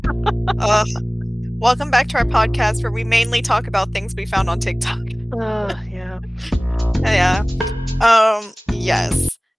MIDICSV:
0, 0, Header, 1, 3, 480
1, 0, Start_track
1, 0, Tempo, 540541
1, 34, Time_signature, 4, 2, 24, 8
1, 8246, End_track
2, 0, Start_track
2, 0, Title_t, "Upright bass"
2, 0, Program_c, 0, 32
2, 36, Note_on_c, 0, 34, 78
2, 1934, Note_off_c, 0, 34, 0
2, 1954, Note_on_c, 0, 34, 83
2, 3852, Note_off_c, 0, 34, 0
2, 3877, Note_on_c, 0, 34, 80
2, 5774, Note_off_c, 0, 34, 0
2, 5795, Note_on_c, 0, 34, 98
2, 6115, Note_off_c, 0, 34, 0
2, 6168, Note_on_c, 0, 29, 102
2, 7075, Note_off_c, 0, 29, 0
2, 7713, Note_on_c, 0, 34, 104
2, 8034, Note_off_c, 0, 34, 0
2, 8089, Note_on_c, 0, 29, 97
2, 8246, Note_off_c, 0, 29, 0
2, 8246, End_track
3, 0, Start_track
3, 0, Title_t, "Drums"
3, 5793, Note_on_c, 9, 36, 123
3, 5793, Note_on_c, 9, 69, 32
3, 5881, Note_off_c, 9, 69, 0
3, 5882, Note_off_c, 9, 36, 0
3, 6033, Note_on_c, 9, 69, 76
3, 6122, Note_off_c, 9, 69, 0
3, 6167, Note_on_c, 9, 69, 46
3, 6255, Note_off_c, 9, 69, 0
3, 6274, Note_on_c, 9, 69, 34
3, 6363, Note_off_c, 9, 69, 0
3, 6513, Note_on_c, 9, 36, 103
3, 6515, Note_on_c, 9, 69, 79
3, 6601, Note_off_c, 9, 36, 0
3, 6603, Note_off_c, 9, 69, 0
3, 6647, Note_on_c, 9, 69, 44
3, 6736, Note_off_c, 9, 69, 0
3, 6751, Note_on_c, 9, 36, 60
3, 6754, Note_on_c, 9, 37, 84
3, 6756, Note_on_c, 9, 69, 33
3, 6840, Note_off_c, 9, 36, 0
3, 6843, Note_off_c, 9, 37, 0
3, 6844, Note_off_c, 9, 69, 0
3, 6994, Note_on_c, 9, 69, 78
3, 7083, Note_off_c, 9, 69, 0
3, 7129, Note_on_c, 9, 69, 44
3, 7217, Note_off_c, 9, 69, 0
3, 7234, Note_on_c, 9, 69, 34
3, 7323, Note_off_c, 9, 69, 0
3, 7475, Note_on_c, 9, 69, 75
3, 7563, Note_off_c, 9, 69, 0
3, 7608, Note_on_c, 9, 69, 43
3, 7697, Note_off_c, 9, 69, 0
3, 7716, Note_on_c, 9, 69, 34
3, 7805, Note_off_c, 9, 69, 0
3, 7955, Note_on_c, 9, 69, 85
3, 8043, Note_off_c, 9, 69, 0
3, 8090, Note_on_c, 9, 69, 43
3, 8179, Note_off_c, 9, 69, 0
3, 8195, Note_on_c, 9, 69, 33
3, 8246, Note_off_c, 9, 69, 0
3, 8246, End_track
0, 0, End_of_file